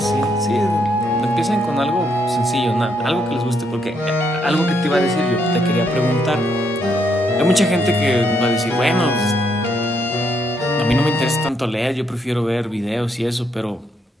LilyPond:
<<
  \new Staff \with { instrumentName = "Violin" } { \time 4/4 \key gis \minor \tempo 4 = 63 b'4 cis''8 dis''8 e''8 dis''8 b'8 ais'8 | \key ees \minor ees''16 ges''16 f''16 aes''16 ges''16 ees''16 f''16 des''16 ees''16 ces''16 des''8 ees''8 fes''8 | f''8 ges''8 aes''4 f''4 bes''4 | }
  \new Staff \with { instrumentName = "Flute" } { \time 4/4 \key gis \minor gis''2.~ gis''8 r8 | \key ees \minor bes'4 ges'4 g'4 ees''4~ | ees''4 ces''4 bes'8 d''4 r8 | }
  \new Staff \with { instrumentName = "Harpsichord" } { \time 4/4 \key gis \minor <gis b dis' b'>1 | \key ees \minor r4 <bes ees' ges'>4 r4 <bes ees' g'>4 | r4 <ces' ees' aes'>4 r4 <bes d' bes'>4 | }
  \new Staff \with { instrumentName = "Harpsichord" } { \clef bass \time 4/4 \key gis \minor gis,4 ais,4 b,4 ais,4 | \key ees \minor ees8 f8 ges8 f8 ees8 bes,8 g,8 bes,8 | aes,8 bes,8 ces8 aes,8 bes,8 ces8 d8 ees8 | }
  \new Staff \with { instrumentName = "Cello" } { \clef bass \time 4/4 \key gis \minor gis,4 ais,4 b,4 ais,4 | \key ees \minor ees8 f8 ges8 f8 ees8 bes,8 g,8 bes,8 | aes,8 bes,8 ces8 aes,8 bes,8 ces8 d8 ees8 | }
>>